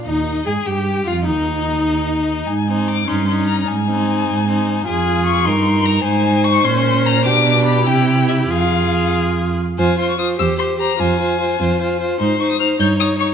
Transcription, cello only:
X:1
M:6/8
L:1/8
Q:3/8=99
K:Ablyd
V:1 name="Cello" clef=bass
E,,2 A,, G,,2 F,, | E,,6 | A,,3 G,,3 | A,,3 A,,3 |
[K:Fm] F,,3 G,,3 | A,,3 B,,3 | =B,,3 C,3 | F,,4- F,, z |
F,,3 =E,,3 | F,,3 F,,3 | A,,3 G,,3 |]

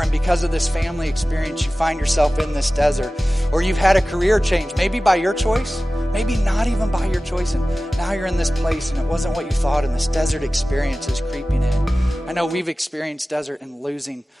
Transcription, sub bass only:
X:1
M:4/4
L:1/16
Q:"Swing 16ths" 1/4=76
K:Em
V:1 name="Sub bass" clef=bass
E,,,6 E,,, z3 E,,,4 D,,, z | E,,,6 E,,, z4 E,,,4- E,,, | E,,,6 E,,, z3 E,,,4 D,,, z | E,,,6 E,,, z3 G,,,2 B,,, z3 |]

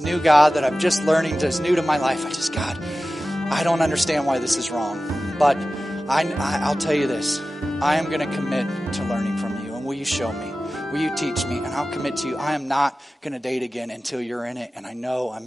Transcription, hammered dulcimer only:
X:1
M:6/8
L:1/16
Q:3/8=96
K:Dm
V:1 name="Hammered dulcimer" clef=bass
D,2 F,2 E,2 G,2 G,2 F,2 | F,2 E,2 F,2 E,4 D,2 | D,2 F,4 G,2 G,2 F,2 | F,2 E,/2 E,/2 E, F,2 E,2 E,2 D,2 |
G,2 F,2 G,2 G,2 z2 F,2 | G,4 E,2 D,6 | D,2 F,4 G,2 G,2 F,2 | G,8 z4 |
D2 F2 E2 G2 G2 F2 | F2 E2 F2 E4 D2 |]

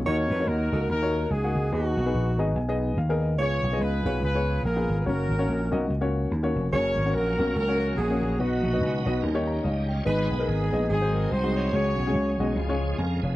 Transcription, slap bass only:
X:1
M:4/4
L:1/8
Q:"Swing" 1/4=144
K:F#
V:1 name="Slap bass" clef=bass
D,, E,, D,, C,, D,,2 C,, C,, | D,, B,,, A,,, G,,, B,,,2 D,,2 | C,, B,,, C,, B,,, C,,2 A,,, G,,, | F,,, G,,, A,,, B,,, C,,2 D,, E,,, |
F,,, G,,, A,,, B,,, C,,2 A,,, A,,, | B,,, A,,, C,, B,,, D,,2 C,,2 | G,,, B,,, G,,, A,,, G,,,2 ^B,,,2 | C,, B,,, C,, B,,, C,,2 E,, E,,, |]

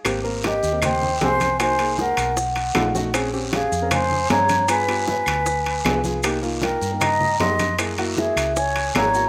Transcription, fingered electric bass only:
X:1
M:4/4
L:1/8
Q:1/4=155
K:Ab
V:1 name="Fingered electric bass" clef=bass
A,,,3 E,,3 C,,2- | C,,3 =B,,,3 _B,,,2- | B,,,3 F,,3 G,,2- | G,,3 =D,,3 C,,2- |
C,,3 G,,3 _G,,2- | _G,,3 D,,3 A,,,2 |]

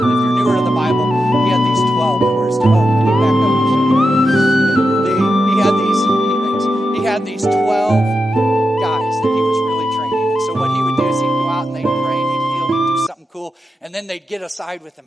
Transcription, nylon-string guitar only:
X:1
M:6/8
L:1/8
Q:3/8=46
K:Ador
V:1 name="Nylon-string guitar"
B,, [DF] F D F [DFB] | A,, [CGA] G C G [CGA] | G, [DGA] G D G [DGA] | A,, [CAB]2 [CA]2 A |
C, [DEc]2 [DEc]2 E |]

